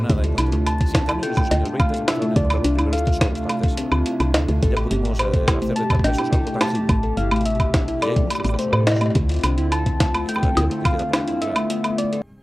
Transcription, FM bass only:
0.10 0.34 D2 loud
0.38 0.54 C2 medium
0.52 1.19 D2 medium
1.51 1.63 D2 medium
2.36 2.60 D2 loud
2.64 2.80 C2 medium
2.79 3.46 D2 medium
3.92 4.04 D2 medium
4.20 4.36 C2 loud
4.34 4.46 D2 medium
4.49 4.60 D2 loud
4.63 4.86 A1 medium
4.91 5.07 G1 medium
5.05 5.72 A1 medium
6.04 6.16 A1 medium
6.89 7.13 A1 loud
7.17 7.33 G1 medium
7.32 7.99 A1 medium
8.45 8.57 A1 medium
8.73 9.12 A2 loud
9.16 9.39 D2 loud
9.44 9.59 C2 medium
9.58 10.25 D2 medium
10.57 10.69 D2 medium

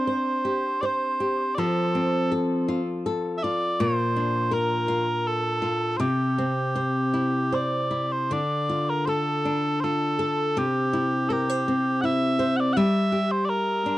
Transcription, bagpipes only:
0.00 0.81 C5 medium
0.81 0.86 D5 medium
0.86 1.55 C5 medium
1.55 2.33 A4 medium
1.55 1.59 D5 medium
3.38 3.43 E5 medium
3.43 3.81 D5 medium
3.81 4.54 C5 medium
4.54 5.27 A#4 medium
5.27 5.97 A4 medium
5.97 7.55 G4 medium
5.97 6.00 C5 medium
7.55 8.12 D5 medium
8.12 8.33 C5 medium
8.33 8.90 D5 medium
8.90 9.06 A#4 medium
9.06 9.80 A4 medium
9.06 9.09 C5 medium
9.80 10.58 A4 medium
9.80 9.84 C5 medium
10.58 11.29 G4 medium
11.29 12.01 G4 medium
11.29 11.32 A4 medium
12.01 12.57 E5 medium
12.01 12.05 F#5 medium
12.57 12.73 D5 medium
12.57 12.60 F#5 medium
12.73 13.31 E5 medium
12.73 12.77 F#5 medium
13.31 13.45 C5 medium
13.45 13.49 D5 medium
13.49 13.97 A#4 medium

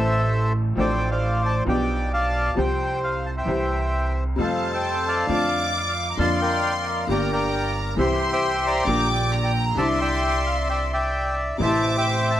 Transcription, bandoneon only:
0.00 0.53 A4 medium
0.00 0.53 C5 medium
0.00 0.52 E5 medium
0.78 1.10 C5 medium
0.78 1.10 D5 medium
0.78 1.09 G5 medium
1.11 1.64 C5 medium
1.11 1.63 D5 medium
1.11 1.42 F5 medium
1.46 1.56 A5 medium
1.69 2.12 D5 medium
1.69 2.10 G5 medium
2.13 2.55 D5 medium
2.13 2.55 F5 medium
2.13 2.59 A5 medium
2.58 3.36 C5 medium
2.58 2.99 G5 medium
3.04 3.26 F5 medium
3.26 3.31 A5 medium
3.37 4.24 C5 medium
3.37 4.24 E5 medium
3.37 4.13 G5 medium
4.41 5.26 A4 medium
4.41 4.72 C5 medium
4.41 4.71 F5 medium
4.74 5.26 C5 medium
4.74 5.05 G5 medium
5.08 5.93 D5 medium
5.08 5.76 F5 medium
5.08 5.50 A5 medium
5.77 5.81 F5 medium
5.88 6.08 F5 medium
6.10 6.19 A#5 medium
6.19 6.40 D5 medium
6.19 6.85 F5 medium
6.19 6.29 A5 loud
6.42 7.05 A#4 medium
6.42 7.05 D5 medium
6.42 6.78 G5 medium
6.81 6.86 G5 medium
6.87 7.07 F5 medium
7.11 7.32 A#4 medium
7.11 7.32 D5 medium
7.11 7.31 G5 medium
7.33 7.94 A#4 medium
7.33 7.95 D5 medium
7.33 7.73 G5 medium
7.99 8.84 G4 medium
7.99 8.31 C5 medium
7.99 8.31 E5 medium
8.33 8.84 C5 medium
8.33 8.84 E5 medium
8.33 8.63 G5 medium
8.67 9.52 D5 medium
8.67 9.32 G5 medium
8.67 9.08 A#5 loud
9.33 9.38 G5 medium
9.44 9.65 G5 medium
9.66 9.76 A#5 loud
9.77 10.00 D5 medium
9.77 10.00 E5 medium
9.77 9.87 A5 loud
10.01 10.68 D5 medium
10.01 10.68 E5 medium
10.01 10.42 G5 medium
10.46 10.56 F5 medium
10.70 10.92 D5 medium
10.70 10.92 E5 medium
10.70 10.80 G5 medium
10.93 11.57 D5 medium
10.93 11.57 E5 medium
10.93 11.35 G5 medium
11.62 11.96 C5 medium
11.62 11.96 E5 medium
11.62 11.96 A5 loud
11.97 12.40 C5 medium
11.97 12.40 E5 medium
11.97 12.31 G5 loud
12.31 12.40 A5 medium

